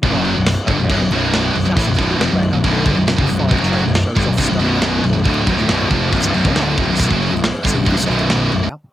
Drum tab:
CC |x-x-x-x-x-x-x-x-|x-x-x-x-x-x-x-x-|x-x-x-x-x-x-x-x-|x-x-x-x-x-x-x-x-|
SD |----o-------o---|----o-------o---|----o-------o---|----o-------o---|
BD |o-----o-o-------|o-o-----o-o--o--|o-----o-o-------|o-o---o-o--o--o-|

CC |x-x-x-x-x-x-x-x-|
SD |----o-------o---|
BD |oo----o-o-------|